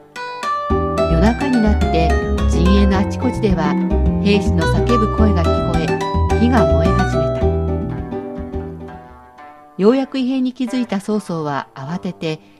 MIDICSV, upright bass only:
0, 0, Header, 1, 2, 480
1, 0, Start_track
1, 0, Key_signature, 1, "minor"
1, 0, Tempo, 558659
1, 596, Time_signature, 4, 2, 24, 8
1, 9738, End_track
2, 0, Start_track
2, 0, Title_t, "Upright bass"
2, 0, Program_c, 0, 32
2, 600, Note_on_c, 0, 40, 89
2, 904, Note_off_c, 0, 40, 0
2, 939, Note_on_c, 0, 35, 71
2, 1048, Note_off_c, 0, 35, 0
2, 1074, Note_on_c, 0, 52, 72
2, 1381, Note_off_c, 0, 52, 0
2, 1423, Note_on_c, 0, 38, 80
2, 1531, Note_off_c, 0, 38, 0
2, 1555, Note_on_c, 0, 37, 91
2, 1861, Note_off_c, 0, 37, 0
2, 1906, Note_on_c, 0, 37, 85
2, 2013, Note_off_c, 0, 37, 0
2, 2039, Note_on_c, 0, 37, 89
2, 2446, Note_off_c, 0, 37, 0
2, 2523, Note_on_c, 0, 42, 84
2, 2827, Note_off_c, 0, 42, 0
2, 2866, Note_on_c, 0, 48, 68
2, 2973, Note_off_c, 0, 48, 0
2, 3003, Note_on_c, 0, 54, 83
2, 3307, Note_off_c, 0, 54, 0
2, 3352, Note_on_c, 0, 36, 74
2, 3457, Note_off_c, 0, 36, 0
2, 3485, Note_on_c, 0, 41, 87
2, 3789, Note_off_c, 0, 41, 0
2, 3830, Note_on_c, 0, 41, 87
2, 3936, Note_off_c, 0, 41, 0
2, 3971, Note_on_c, 0, 35, 87
2, 4375, Note_off_c, 0, 35, 0
2, 4448, Note_on_c, 0, 40, 87
2, 4751, Note_off_c, 0, 40, 0
2, 4791, Note_on_c, 0, 35, 74
2, 4897, Note_off_c, 0, 35, 0
2, 4927, Note_on_c, 0, 52, 80
2, 5231, Note_off_c, 0, 52, 0
2, 5274, Note_on_c, 0, 40, 84
2, 5379, Note_off_c, 0, 40, 0
2, 5407, Note_on_c, 0, 40, 90
2, 5711, Note_off_c, 0, 40, 0
2, 5754, Note_on_c, 0, 40, 85
2, 5859, Note_off_c, 0, 40, 0
2, 5888, Note_on_c, 0, 35, 91
2, 6293, Note_off_c, 0, 35, 0
2, 6367, Note_on_c, 0, 40, 93
2, 6671, Note_off_c, 0, 40, 0
2, 6715, Note_on_c, 0, 35, 70
2, 6820, Note_off_c, 0, 35, 0
2, 6852, Note_on_c, 0, 52, 80
2, 7154, Note_off_c, 0, 52, 0
2, 7196, Note_on_c, 0, 40, 79
2, 7300, Note_off_c, 0, 40, 0
2, 7332, Note_on_c, 0, 40, 84
2, 7633, Note_off_c, 0, 40, 0
2, 7669, Note_on_c, 0, 40, 86
2, 7776, Note_off_c, 0, 40, 0
2, 7805, Note_on_c, 0, 38, 78
2, 8019, Note_off_c, 0, 38, 0
2, 8039, Note_on_c, 0, 40, 80
2, 8255, Note_off_c, 0, 40, 0
2, 9738, End_track
0, 0, End_of_file